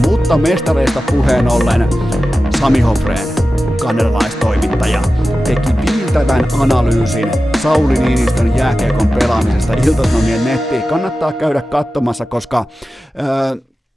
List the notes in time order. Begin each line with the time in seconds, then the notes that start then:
Already playing: D#3 A#3 D#4 A#4
0.04 D#1 A#3 A#4, kick, closed hi-hat
0.25 closed hi-hat
0.46 closed hi-hat
0.57 cross-stick
0.66 A#3 A#4, kick, closed hi-hat
0.87 snare, closed hi-hat
1.08 C#2, kick, cross-stick, closed hi-hat
1.29 F#3 F#4, closed hi-hat
1.40 A#1, cross-stick
1.50 open hi-hat
1.61 cross-stick
1.70 D#1, kick, closed hi-hat
1.91 F3 F4, closed hi-hat
2.12 F#1, closed hi-hat
2.23 cross-stick
2.33 C#2, kick, closed hi-hat
2.54 D#1 D#3 D#4, snare, closed hi-hat
2.75 kick, closed hi-hat
2.95 F#1, closed hi-hat
3.07 cross-stick
3.16 open hi-hat
3.37 D#1 A#3 A#4 F5, kick, closed hi-hat
3.58 D#5, closed hi-hat
3.79 closed hi-hat
3.90 cross-stick
4.00 A#3 A#4, kick, closed hi-hat
4.20 snare, closed hi-hat
4.41 C#2, kick, cross-stick, closed hi-hat
4.62 F#3 F#4, closed hi-hat
4.73 A#1, cross-stick
4.83 open hi-hat
4.94 cross-stick
5.04 D#1, kick, closed hi-hat
5.25 G#3 G#4, closed hi-hat
5.46 F#1, closed hi-hat
5.57 cross-stick
5.66 C#2, kick, closed hi-hat
5.87 A#3 A#4, snare, closed hi-hat
6.08 kick, closed hi-hat
6.29 D#2, closed hi-hat
6.40 D#1, cross-stick
6.50 open hi-hat
6.71 D#1 C#4 C#5, kick, closed hi-hat
6.91 closed hi-hat
7.12 closed hi-hat
7.23 cross-stick
7.33 C#4 C#5, kick, closed hi-hat
7.54 snare, closed hi-hat
7.75 C#2, kick, cross-stick, closed hi-hat
7.96 A#3 A#4, closed hi-hat
8.07 A#1, cross-stick
8.16 open hi-hat
8.27 cross-stick
8.37 D#1, kick, closed hi-hat
8.58 G#3 G#4, closed hi-hat
8.79 F#1, closed hi-hat
8.90 cross-stick
9.00 C#2, kick, closed hi-hat
9.20 D#2 F#3 F#4, snare, closed hi-hat
9.41 kick, closed hi-hat
9.52 D#1
9.62 closed hi-hat
9.73 cross-stick
9.83 kick, open hi-hat
9.94 D#1
10.04 D#1 D#4, kick, crash
10.11 A#4
10.17 F5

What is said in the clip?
mutta mestareista puheen ollen Sami Hofreen kanadalaistoimittaja, teki viiltävän analyysin Sauli Niinistön jääkiekon pelaamisesta Iltasanomien nettiin. Kannattaa käydä katsomassa, koska öö,